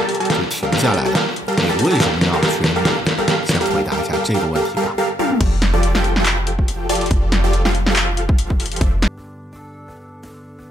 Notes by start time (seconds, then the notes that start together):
0.00 G3 G4 A4 A#4 A5
0.09 open hi-hat
0.15 closed hi-hat
0.20 G3 G4 A4 A#4 A5, closed hi-hat
0.25 closed hi-hat
0.30 G3 G4 A4 A#4 F5, snare, closed hi-hat
0.51 closed hi-hat
0.63 G3 G4 A4 A#4 F5
0.72 snare, closed hi-hat
0.84 G3 G4 A4 A#4 A5
0.94 closed hi-hat
1.05 G3 G4 A4 A#4 A5
1.15 G3 G4 A4 A#4 F5, snare, closed hi-hat
1.36 closed hi-hat
1.48 G3 G4 A4 A#4 F5
1.58 snare, closed hi-hat
1.69 G3 G4 A4 A#4 A5
1.79 open hi-hat
1.85 closed hi-hat
1.91 G3 G4 A4 A#4 A5, closed hi-hat
1.95 closed hi-hat
2.00 G3 G4 A4 A#4 F5, snare, closed hi-hat
2.21 snare, closed hi-hat
2.33 G3 G4 A4 A#4 F5
2.43 G3 G4 A4 A#4 F5, snare, closed hi-hat
2.64 snare, closed hi-hat
2.76 G3 G4 A4 A#4 F5
2.85 G3 G4 A4 A#4 F5, snare, closed hi-hat
3.07 snare, closed hi-hat
3.18 G3 G4 A4 A#4 F5
3.28 G3 G4 A4 A#4 F5, snare, closed hi-hat
3.49 snare, open hi-hat
3.55 closed hi-hat
3.61 G3 G4 A4 A#4 F5, closed hi-hat
3.66 closed hi-hat
3.70 G3 G4 A4 A#4 F5
3.92 G3 G4 A4 A#4 F5
4.13 G3 G4 A4 A#4 F5
4.34 G3 G4 A4 A#4 F5
4.55 G3 G4 A4 A#4 F5
4.77 G3 G4 A4 A#4 F5
4.98 G3 G4 A4 A#4 F5
5.19 G3 G4 A4 A#4 F5, high tom
5.31 mid tom
5.41 F1 F3 F4 G4 A4 D5, kick, closed hi-hat, crash
5.62 snare, closed hi-hat
5.74 F3 F4 G4 A4 D5
5.83 closed hi-hat
5.95 F3 F4 G4 A4 G5, snare
6.04 closed hi-hat
6.16 F3 F4 G4 A4 G5, snare
6.26 clap, closed hi-hat
6.47 closed hi-hat
6.59 kick
6.68 closed hi-hat
6.89 F3 F4 G4 A4 D5, open hi-hat
6.95 closed hi-hat
7.01 closed hi-hat
7.06 closed hi-hat
7.11 F1 F3 F4 A4, kick, closed hi-hat
7.32 snare, closed hi-hat
7.44 F3 F4 G4 A4 D5
7.53 closed hi-hat
7.65 F3 F4 G4 A4 F5, snare
7.75 closed hi-hat
7.86 F3 F4 G4 A4 F5, snare
7.96 clap, closed hi-hat
8.17 closed hi-hat
8.29 kick
8.38 closed hi-hat
8.50 kick
8.60 open hi-hat
8.66 closed hi-hat
8.72 closed hi-hat
8.76 closed hi-hat
8.81 F1 F3 F4 A4 C5 D5 E5, kick, closed hi-hat
9.02 snare, closed hi-hat